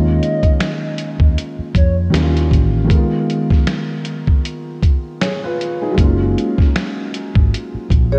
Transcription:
Already playing: D#2 D#3 G#3 A#3 C#4 F4 D#5
0.23 closed hi-hat
0.43 kick, closed hi-hat
0.60 finger snap, snare, closed hi-hat
0.98 closed hi-hat
1.20 D#2, kick
1.38 closed hi-hat
1.59 muted fingered electric bass stroke
1.75 F2 C#5, kick, closed hi-hat
2.10 D#2 D#3 G3 A#3, snare
2.14 C#4 E4, finger snap, closed hi-hat
2.23 F4
2.37 closed hi-hat
2.51 A1, kick, closed hi-hat
2.84 D#3 G#3
2.90 B3 A#4, kick, closed hi-hat
2.96 F4
3.30 closed hi-hat
3.50 kick, snare
3.67 finger snap, snare, closed hi-hat
4.05 closed hi-hat
4.27 kick
4.45 closed hi-hat
4.82 kick, closed hi-hat
5.21 G#4 C#5, finger snap, snare, closed hi-hat
5.43 F4 B4
5.61 closed hi-hat
5.82 D#4 G#4
5.91 F#3 G#3
5.97 F#1 A#3 C#4, kick, closed hi-hat
6.03 F4
6.38 closed hi-hat
6.58 kick, snare
6.76 finger snap, snare, closed hi-hat
7.14 closed hi-hat
7.35 G#1, kick
7.54 closed hi-hat
7.75 muted fingered electric bass stroke
7.90 A#1, kick, closed hi-hat
8.12 G#4 C#5

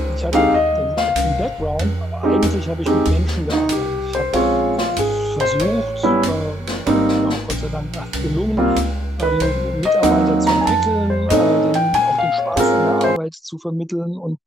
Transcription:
Already playing: C#2 C5
0.32 G#3 C4 D#4 G4 F5, ride
0.52 D#2 D#5
0.97 F5, snare
1.16 C2, hi-hat pedal, ride
1.37 G#1
1.58 F1
1.79 F2, ride
2.23 G#3 C4 D#4 G4
2.42 E2, hi-hat pedal, ride
2.86 G#3 C4 D#4 G4, ride
3.05 D#2, ride
3.27 snare
3.49 D#4, snare
3.69 C2 G4, hi-hat pedal, ride
4.13 C5, ride
4.33 A#1 G#3 C4 C#4 F4 C#5, ride
4.78 F4, snare
4.97 G#1 G#4, hi-hat pedal, ride
5.40 C5, ride
5.59 A1 C#5, ride
6.03 G3 B3 C#4 E4
6.23 F#1, hi-hat pedal, ride
6.67 snare, ride
6.86 G#1 G3 A#3 C4 D#4, ride
7.08 snare
7.30 snare
7.50 A#1, hi-hat pedal, ride
7.93 ride
8.13 C2, ride
8.57 G3 A#3 C4 F4, kick
8.76 C#2, hi-hat pedal, ride
9.19 B4, ride
9.40 C2 C5, ride
9.83 D#5, muted upright bass stroke, ride
10.02 D#2 F#3 A#3 C4 D#4 F#5, hi-hat pedal, ride
10.47 A#5, snare, ride
10.61 G#5
10.65 F2 A5, ride
11.10 C5
11.29 A2 A3 C4 C#4 D#4 D#5, hi-hat pedal, ride
11.74 G5, ride
11.93 A#2 G#5, ride
12.18 F5
12.38 C#5
12.56 G#2 G#3 C4 C#4 F4 A#4, hi-hat pedal, ride
13.01 C5, ride

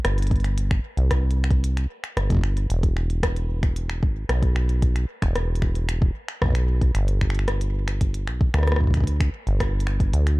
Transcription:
0.04 G1, finger snap, cross-stick, closed hi-hat
0.18 closed hi-hat
0.22 closed hi-hat
0.27 closed hi-hat
0.31 kick, closed hi-hat
0.36 closed hi-hat
0.40 closed hi-hat
0.44 finger snap, closed hi-hat
0.58 closed hi-hat
0.71 finger snap, kick
0.97 C2, closed hi-hat
1.11 finger snap, kick, cross-stick, closed hi-hat
1.31 closed hi-hat
1.44 finger snap
1.51 kick, closed hi-hat
1.64 closed hi-hat
1.77 finger snap, closed hi-hat
2.04 finger snap, closed hi-hat
2.17 G1, cross-stick, closed hi-hat
2.30 kick, closed hi-hat
2.32 kick
2.35 kick
2.37 kick
2.39 kick
2.41 finger snap, kick
2.57 closed hi-hat
2.70 E1, closed hi-hat
2.83 kick, closed hi-hat
2.97 finger snap
3.10 closed hi-hat
3.23 finger snap, kick, cross-stick, closed hi-hat
3.36 closed hi-hat
3.63 finger snap, kick, closed hi-hat
3.76 closed hi-hat
3.90 finger snap
4.03 G#1, kick
4.29 B1, finger snap, cross-stick, closed hi-hat
4.42 kick, closed hi-hat
4.56 finger snap
4.69 closed hi-hat
4.82 kick, closed hi-hat
4.96 finger snap, closed hi-hat
5.22 E1, finger snap, kick, closed hi-hat
5.36 cross-stick, closed hi-hat
5.55 closed hi-hat
5.62 finger snap, kick
5.75 closed hi-hat
5.89 finger snap, closed hi-hat
6.02 kick
6.28 finger snap
6.42 B1, kick, cross-stick
6.44 kick
6.46 kick
6.48 kick
6.50 kick
6.53 finger snap, kick, closed hi-hat
6.81 kick, closed hi-hat
6.95 G1, finger snap, closed hi-hat
7.08 closed hi-hat
7.21 finger snap, kick
7.30 finger snap
7.35 closed hi-hat
7.39 finger snap
7.48 cross-stick, closed hi-hat
7.61 closed hi-hat
7.88 finger snap, closed hi-hat
8.01 kick, closed hi-hat
8.14 closed hi-hat
8.28 B1, finger snap
8.41 kick
8.54 D2, finger snap, cross-stick
8.59 cross-stick
8.63 cross-stick
8.67 cross-stick, closed hi-hat
8.72 cross-stick
8.76 cross-stick
8.81 kick
8.84 kick
8.87 kick
8.91 kick
8.94 finger snap, kick, closed hi-hat
8.97 kick
9.00 kick
9.04 kick, closed hi-hat
9.20 finger snap, kick, closed hi-hat
9.47 G1, closed hi-hat
9.60 finger snap, kick, cross-stick, closed hi-hat
9.80 closed hi-hat
9.87 finger snap
10.00 kick, closed hi-hat
10.13 D2, closed hi-hat
10.27 finger snap, closed hi-hat

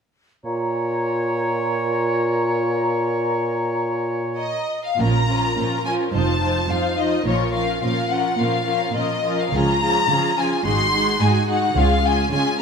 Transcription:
0.45 A#2 F4 C#5 A#5
4.37 D#5
4.85 F5
4.99 A#1 A#2 F3 C#4 F4 A#4 A#5
5.28 F3 C#4 F4 A#4
5.57 A#2 F3 C#4 F4 A#4
5.85 F3 C#4 F4 A#4 G#5
6.13 F1 F2 F3 D#4 F4 C5 A5
6.41 F3 D#4 F4 C5
6.69 F2 F3 D#4 F4 C5 F5
6.97 F3 D#4 F4 C5 D#5
7.25 A#1 A#2 F3 C#4 F4 A#4 C#5
7.53 F3 C#4 F4 A#4 F5
7.82 A#2 F3 C#4 F4 A#4 F5
8.10 F3 C#4 F4 A#4 F#5
8.38 A#2 F3 C#4 F4 A#4 F5
8.66 F3 C#4 F4 A#4
8.94 A#2 F3 C#4 F4 A#4 D#5
9.24 F3 C#4 F4 A#4
9.40 F5
9.53 C#2 C#3 F3 C#4 F4 G#4 A#5
9.82 F3 C#4 F4 G#4
10.10 C#3 F3 C#4 F4 G#4
10.37 F3 C#4 F4 G#4 G#5
10.65 G#1 G#2 G#3 D#4 F#4 G#4 C6
10.93 G#3 D#4 F#4 G#4
11.21 G#2 G#3 D#4 F#4 G#4 G#5
11.48 G#3 D#4 F#4 G#4 F#5
11.76 C#2 C#3 G#3 C#4 F4 G#4 F5
12.04 G#3 C#4 F4 G#4 G#5
12.31 C#3 G#3 C#4 F4 G#4 G#5

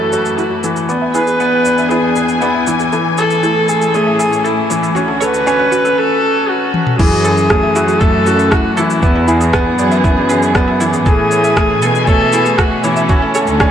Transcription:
Already playing: F#2 E3 F#3 A3 E4 F#4 A4
0.13 F#4 C#5, shaker
0.25 E5, shaker
0.38 E4 F#4, shaker
0.51 F#4
0.64 E3 A4, shaker
0.76 shaker
0.88 E2 E3 B3 D4 D5 G#5, shaker
1.02 E5
1.13 E4 G#4 B4, shaker
1.27 G#4, shaker
1.40 B3 B4, shaker
1.65 D5, shaker
1.78 E5, shaker
1.89 B3 E4 G#4, shaker
2.04 G#4
2.16 G#4 B4, shaker
2.29 shaker
2.40 B3 E4 D5, shaker
2.55 E5
2.67 E3 E4, shaker
2.80 G#4, shaker
2.92 A2 E3 C#4 A4, shaker
3.18 A4 C#5, shaker
3.30 E5, shaker
3.43 A3 E4, shaker
3.56 G#4
3.68 G#4 A4, shaker
3.82 shaker
3.94 A3 G#4 C#5, shaker
4.07 E5
4.19 E4 G#4, shaker
4.32 G#4, shaker
4.44 E4 A4, shaker
4.70 E3 C#5, shaker
4.83 E5, shaker
4.95 D2 D3 C#4 F#4, shaker
5.08 A4
5.20 A4 B4 C#5, shaker
5.34 shaker
5.46 C#4 D5, shaker
5.59 F#5
5.72 F#4, shaker
5.85 A4, shaker
5.98 A4
6.49 F#4
6.74 high tom
6.87 mid tom
6.99 F#2 E3 F#3 A3 C#4 E4 G#4, kick, crash, shaker
7.12 F#4
7.25 A4, shaker
7.38 shaker
7.50 A3 C#5, kick, cross-stick, shaker
7.63 E5
7.76 E4 F#4, shaker
7.88 F#4, shaker
8.00 F#2 A3 A4, kick, shaker
8.26 F#4 C#5, shaker
8.39 E5, shaker
8.51 E4 F#4, kick, cross-stick, shaker
8.64 F#4
8.77 E3 E4 A4, shaker
8.90 shaker
9.03 E2 E3 B3 D4 G#4 D5, kick, shaker
9.15 E5
9.28 E4 G#4, shaker
9.41 G#4, shaker
9.53 B3 B4, kick, cross-stick, shaker
9.79 F#2 D5, shaker
9.92 E5, shaker
10.04 B3 E4, kick, shaker
10.17 G#4
10.29 G#4 B4, shaker
10.43 shaker
10.55 B3 D5, kick, cross-stick, shaker
10.68 E5
10.80 E3 E4, shaker
10.93 G#4, shaker
11.06 A2 E3 A3 C#4 G#4 A4 G#5, kick, shaker
11.31 C#5, shaker
11.44 E5, shaker
11.57 A3 E4, kick, cross-stick, shaker
11.70 G#4
11.82 B2 G#4 A4, shaker
11.95 shaker
12.07 A3 A4 C#5, kick, shaker
12.20 E5
12.33 E4 G#4, shaker
12.46 G#4, shaker
12.58 F#4 A4, kick, cross-stick, shaker
12.83 E3 E4 C#5, shaker
12.96 E5, shaker
13.08 D3 C#4 F#4, kick, shaker
13.22 A4
13.35 A4 C#5, shaker
13.47 D2, shaker
13.60 C#4 D5, kick, cross-stick, shaker

